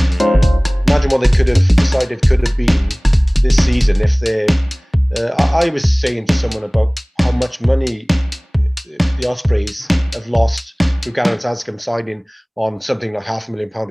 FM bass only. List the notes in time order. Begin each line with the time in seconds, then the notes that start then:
0.34 G#1
0.42 F#1
1.24 F#1
1.55 F#2
1.70 A#1
2.23 F1
3.05 F1
3.36 F1
3.50 F1
3.81 F1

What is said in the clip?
Mm. Imagine what they could have decided could have been this season if they. Uh, I, I was saying to someone about how much money the Ospreys have lost through Gareth Anscombe signing on something like half a million pound